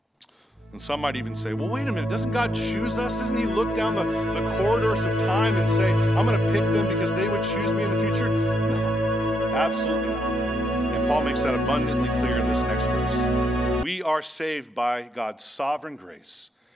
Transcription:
0.55 9.64 A1 medium
0.55 9.70 A3 medium
0.55 13.83 A3 medium
0.55 13.83 A4 medium
1.05 9.69 E4 medium
1.57 13.83 C#5 medium
2.04 12.20 B4 medium
9.69 13.83 B1 medium
9.69 13.83 B3 medium
9.88 13.83 F#4 medium
11.35 13.83 D#5 medium

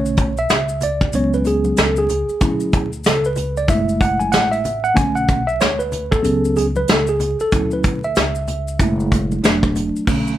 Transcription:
0.00 0.47 B1 loud
0.00 0.31 D3 medium
0.00 0.32 A3 medium
0.00 0.32 C#4 medium
0.00 0.40 C#5 medium
0.06 maracas soft
0.17 kick medium
0.17 closed hi-hat medium
0.17 maracas soft
0.37 0.84 E5 loud
0.37 maracas soft
0.50 1.11 C#2 medium
0.50 snare loud
0.50 closed hi-hat medium
0.50 maracas medium
0.69 maracas soft
0.81 1.16 D5 loud
0.81 closed hi-hat medium
0.81 low conga medium
0.81 maracas soft
1.01 kick medium
1.01 maracas soft
1.13 1.74 C#2 loud
1.13 2.06 F#3 soft
1.13 2.06 G#3 medium
1.13 2.06 B3 medium
1.13 2.06 C#4 medium
1.13 1.35 C#5 medium
1.13 closed hi-hat medium
1.13 maracas medium
1.34 1.47 B4 medium
1.34 maracas soft
1.45 1.79 G#4 medium
1.45 closed hi-hat medium
1.45 low conga medium
1.45 maracas soft
1.65 high conga medium
1.65 maracas soft
1.77 2.27 C#2 loud
1.77 1.99 A4 medium
1.77 snare loud
1.77 closed hi-hat medium
1.77 maracas medium
1.96 2.90 G#4 loud
1.96 maracas medium
2.09 closed hi-hat medium
2.09 low conga medium
2.09 maracas soft
2.29 muted upright bass stroke soft
2.29 maracas soft
2.41 3.02 D2 medium
2.41 2.86 F#3 medium
2.41 2.86 C#4 medium
2.41 2.87 E4 medium
2.41 kick loud
2.41 closed hi-hat medium
2.41 maracas medium
2.60 maracas soft
2.73 kick medium
2.73 closed hi-hat medium
2.73 maracas soft
2.93 maracas soft
3.04 3.66 C#2 medium
3.04 3.26 A4 medium
3.04 snare loud
3.04 closed hi-hat medium
3.04 maracas medium
3.24 3.58 B4 medium
3.24 maracas soft
3.36 closed hi-hat medium
3.36 low conga medium
3.36 maracas soft
3.57 3.69 D5 loud
3.57 maracas medium
3.68 4.29 F#1 loud
3.68 4.60 G#3 medium
3.68 4.60 A3 medium
3.68 4.61 E4 medium
3.68 4.02 E5 loud
3.68 kick medium
3.68 closed hi-hat medium
3.68 maracas medium
3.89 maracas soft
4.01 4.19 F#5 loud
4.01 kick loud
4.01 closed hi-hat medium
4.01 low conga medium
4.01 maracas soft
4.20 4.32 G#5 loud
4.20 high conga medium
4.20 maracas soft
4.32 4.94 A1 medium
4.32 4.51 F#5 loud
4.32 snare loud
4.32 closed hi-hat loud
4.32 maracas medium
4.51 4.85 E5 loud
4.51 closed hi-hat soft
4.51 maracas medium
4.65 closed hi-hat medium
4.65 low conga medium
4.65 maracas soft
4.84 4.97 F#5 loud
4.84 maracas soft
4.94 5.57 B1 loud
4.94 5.41 D3 medium
4.94 5.41 A3 soft
4.94 5.41 C#4 medium
4.94 5.15 G#5 loud
4.94 kick loud
4.94 closed hi-hat medium
4.94 maracas medium
5.15 5.49 F#5 loud
5.15 maracas soft
5.28 kick loud
5.28 closed hi-hat medium
5.28 maracas soft
5.47 5.61 E5 loud
5.47 maracas soft
5.61 6.21 D2 medium
5.61 5.81 C#5 loud
5.61 snare loud
5.61 closed hi-hat loud
5.61 maracas medium
5.79 6.13 B4 medium
5.79 maracas medium
5.92 closed hi-hat medium
5.92 low conga medium
5.92 maracas soft
6.11 6.57 A4 medium
6.11 kick medium
6.11 maracas soft
6.22 6.85 C#2 loud
6.22 6.69 F#3 medium
6.22 6.69 B3 medium
6.22 6.69 C#4 medium
6.22 6.56 G#4 medium
6.22 closed hi-hat medium
6.22 maracas medium
6.45 maracas soft
6.56 6.65 G#4 medium
6.56 closed hi-hat medium
6.56 low conga medium
6.56 maracas soft
6.76 6.89 B4 medium
6.76 high conga medium
6.76 maracas soft
6.88 7.38 C#2 loud
6.88 7.07 A4 medium
6.88 snare loud
6.88 closed hi-hat loud
6.88 maracas medium
7.07 7.38 G#4 medium
7.07 maracas medium
7.20 closed hi-hat medium
7.20 low conga medium
7.20 maracas soft
7.40 7.70 A4 medium
7.40 muted upright bass stroke soft
7.40 maracas soft
7.52 8.13 D2 loud
7.52 7.97 F#3 medium
7.52 7.98 C#4 soft
7.52 7.98 E4 medium
7.52 kick loud
7.52 closed hi-hat medium
7.52 maracas medium
7.71 8.05 B4 medium
7.71 maracas soft
7.84 kick loud
7.84 closed hi-hat medium
7.84 maracas soft
8.04 8.96 E5 loud
8.04 maracas soft
8.16 8.77 C#2 medium
8.16 snare loud
8.16 closed hi-hat loud
8.16 maracas medium
8.35 maracas soft
8.48 closed hi-hat medium
8.48 low conga medium
8.48 maracas soft
8.68 maracas medium
8.79 9.40 F#1 loud
8.79 9.40 G#3 medium
8.79 9.41 A3 medium
8.79 9.41 E4 medium
8.79 kick loud
8.79 closed hi-hat medium
8.79 maracas medium
9.00 maracas soft
9.12 kick medium
9.12 closed hi-hat medium
9.12 low conga medium
9.12 maracas soft
9.32 high conga medium
9.32 maracas soft
9.43 9.93 E1 loud
9.43 10.04 F#3 medium
9.43 10.04 A3 medium
9.43 10.04 D4 medium
9.43 snare loud
9.43 closed hi-hat loud
9.43 maracas medium
9.63 kick loud
9.63 maracas medium
9.76 closed hi-hat medium
9.76 low conga medium
9.76 maracas soft
9.96 muted upright bass stroke soft
9.96 maracas soft
10.07 10.38 B1 loud
10.07 10.38 D3 medium
10.07 10.38 A3 medium
10.07 10.38 C#4 medium
10.07 kick loud
10.07 crash medium
10.07 maracas medium
10.27 maracas soft

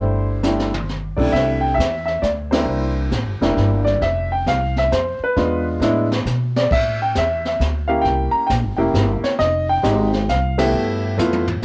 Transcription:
0.00 1.13 G1 medium
0.00 0.40 G3 medium
0.00 0.40 A3 medium
0.00 0.40 D4 medium
0.00 0.40 E4 medium
0.00 0.85 C5 medium
0.43 0.69 G3 medium
0.43 0.69 A3 medium
0.43 0.69 D4 medium
0.43 0.70 E4 medium
0.43 snare soft
0.43 hi-hat pedal medium
0.59 snare medium
0.74 mid tom medium
0.89 snare soft
1.16 1.31 B1 medium
1.16 1.74 C3 medium
1.16 1.74 G3 medium
1.16 1.74 A3 medium
1.16 1.74 D4 medium
1.16 1.75 E4 medium
1.16 1.33 D5 medium
1.16 kick medium
1.16 crash medium
1.32 1.76 C2 medium
1.32 1.60 E5 loud
1.32 brush sweep soft
1.32 kick soft
1.32 snare soft
1.61 1.77 G5 medium
1.74 2.21 E2 medium
1.74 2.04 E5 medium
1.74 kick soft
1.80 snare medium
1.80 hi-hat pedal medium
2.06 2.22 E5 medium
2.06 snare soft
2.22 2.65 D2 medium
2.22 2.29 D5 medium
2.22 kick soft
2.22 snare medium
2.22 hi-hat pedal medium
2.51 3.09 G3 medium
2.51 3.09 A#3 medium
2.51 3.09 D4 medium
2.51 3.09 E4 medium
2.51 2.93 C5 medium
2.51 snare medium
2.51 ride medium
2.65 3.09 C2 medium
2.65 brush sweep soft
3.12 3.25 A1 medium
3.12 kick soft
3.12 snare medium
3.12 hi-hat pedal medium
3.25 3.40 G1 medium
3.41 3.55 E1 medium
3.41 3.98 G3 medium
3.41 3.98 A#3 medium
3.41 3.99 D4 medium
3.41 3.99 E4 medium
3.41 snare medium
3.57 4.00 G1 loud
3.57 kick soft
3.57 snare soft
3.85 3.99 D5 medium
3.85 snare soft
4.01 4.45 F1 medium
4.01 4.32 E5 medium
4.01 brush sweep soft
4.01 kick soft
4.01 snare soft
4.32 4.47 G5 medium
4.46 4.90 C2 loud
4.46 4.74 F5 medium
4.46 kick soft
4.46 snare medium
4.46 hi-hat pedal medium
4.76 4.93 E5 medium
4.76 snare soft
4.91 5.18 F2 medium
4.91 5.19 C5 medium
4.91 kick soft
4.91 snare medium
4.91 hi-hat pedal medium
5.19 muted upright bass stroke soft
5.24 5.64 B4 medium
5.36 5.79 E2 medium
5.36 5.79 G#3 medium
5.36 5.79 B3 medium
5.36 5.79 D4 medium
5.36 5.79 F4 medium
5.36 brush sweep medium
5.36 kick soft
5.36 snare soft
5.80 6.23 A2 medium
5.80 6.07 G#3 medium
5.80 6.07 B3 medium
5.80 6.08 D4 medium
5.80 6.08 E4 medium
5.80 snare soft
5.80 hi-hat pedal medium
6.12 snare medium
6.25 6.68 B2 medium
6.25 snare medium
6.25 hi-hat pedal medium
6.56 6.70 D5 medium
6.56 snare medium
6.71 7.14 A2 medium
6.71 6.98 E5 loud
6.71 brush sweep soft
6.71 kick medium
6.71 snare soft
6.71 crash medium
7.02 7.15 G5 medium
7.15 7.59 E2 medium
7.15 7.44 E5 medium
7.15 kick soft
7.15 snare medium
7.15 hi-hat pedal medium
7.45 7.60 E5 medium
7.45 snare soft
7.60 8.03 D2 medium
7.60 kick soft
7.60 snare medium
7.60 hi-hat pedal medium
7.88 8.46 A#3 medium
7.88 8.46 C#4 medium
7.88 8.46 E4 medium
7.88 8.46 G4 medium
7.88 8.02 F5 medium
8.02 8.32 C2 medium
8.02 8.33 G5 medium
8.02 brush sweep soft
8.02 kick soft
8.02 snare soft
8.31 8.47 A#5 loud
8.31 muted upright bass stroke soft
8.47 8.63 A#1 loud
8.47 8.54 G5 medium
8.47 kick soft
8.47 snare medium
8.47 hi-hat pedal medium
8.63 8.77 G1 medium
8.77 8.92 E1 medium
8.77 9.35 A#3 medium
8.77 9.35 C#4 medium
8.77 9.35 E4 medium
8.77 9.35 G4 medium
8.77 8.82 G5 medium
8.94 9.21 G1 loud
8.94 kick soft
8.94 snare medium
8.94 hi-hat pedal medium
9.22 9.29 C#5 medium
9.22 muted upright bass stroke soft
9.22 snare medium
9.39 9.82 F1 medium
9.39 9.66 D#5 loud
9.39 brush sweep soft
9.39 kick soft
9.39 snare soft
9.69 10.30 G5 medium
9.82 10.26 G#1 loud
9.82 10.09 G#3 medium
9.82 10.09 C4 medium
9.82 10.10 D#4 medium
9.82 10.10 G4 medium
9.82 kick soft
9.82 snare medium
9.82 hi-hat pedal medium
10.13 snare soft
10.29 10.72 C2 medium
10.29 10.59 F5 medium
10.29 kick soft
10.29 snare medium
10.29 hi-hat pedal soft
10.58 11.15 A3 medium
10.58 11.15 B3 medium
10.58 11.15 E4 medium
10.58 11.15 G4 medium
10.58 11.64 E5 medium
10.58 snare medium
10.58 ride medium
10.72 11.16 G2 medium
10.72 brush sweep soft
11.18 11.61 F2 medium
11.18 11.44 A3 medium
11.18 11.44 B3 medium
11.18 11.44 E4 medium
11.18 11.44 F4 medium
11.18 hi-hat pedal medium
11.18 high tom medium
11.33 high tom medium
11.48 floor tom medium

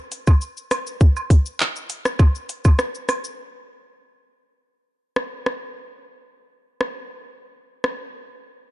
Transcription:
0.12 closed hi-hat medium
0.12 cabasa medium
0.12 shaker soft
0.27 kick medium
0.27 high woodblock medium
0.27 shaker medium
0.41 shaker medium
0.57 shaker medium
0.71 cross-stick loud
0.71 closed hi-hat medium
0.71 cabasa medium
0.71 high woodblock medium
0.71 shaker medium
0.87 shaker medium
1.01 kick loud
1.01 shaker medium
1.17 high woodblock medium
1.17 shaker medium
1.30 kick medium
1.30 closed hi-hat medium
1.30 cabasa medium
1.30 shaker medium
1.46 shaker medium
1.60 clap loud
1.60 shaker medium
1.76 shaker medium
1.90 closed hi-hat medium
1.90 cabasa medium
1.90 shaker medium
2.05 cross-stick loud
2.05 shaker medium
2.19 kick loud
2.19 high woodblock medium
2.19 shaker medium
2.35 shaker medium
2.49 closed hi-hat medium
2.49 cabasa medium
2.49 shaker soft
2.65 kick medium
2.65 high woodblock medium
2.65 shaker medium
2.79 cross-stick loud
2.79 shaker medium
2.95 shaker medium
3.09 cross-stick medium
3.09 closed hi-hat medium
3.09 cabasa medium
3.09 high woodblock medium
3.09 shaker medium
3.24 shaker medium
5.16 cross-stick medium
5.46 cross-stick medium
6.81 cross-stick medium
7.84 cross-stick medium

